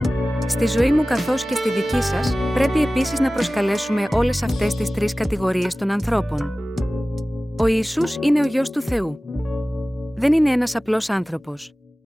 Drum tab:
CC |------|------|x-----|------|
HH |xxxxxx|xxxxxx|xxxxxx|xxxxxx|
SD |---o--|---o--|---r--|---r--|
BD |o-o---|o----o|o-o---|o-o--o|

CC |------|
HH |------|
SD |------|
BD |------|